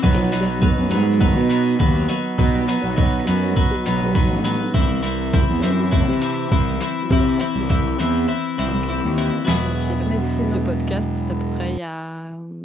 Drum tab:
HH |-x-x-x-x|-x-x-x-x|-x-x-x-x|-x-x-x-x|
SD |--------|--------|--------|--------|
BD |o-o-o-o-|o-o-o-o-|o-o-o-o-|o-o-----|

HH |--------|
SD |o-------|
BD |--------|